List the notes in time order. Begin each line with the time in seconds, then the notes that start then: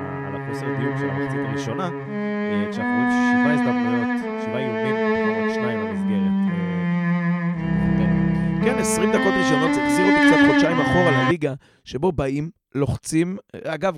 Already playing: C#3
2.09 G#3
2.78 B3
4.27 A3
5.94 G3
6.47 F3
7.56 C2 E3
8.61 A3
9.15 C4
9.67 D4
10.72 C3 C4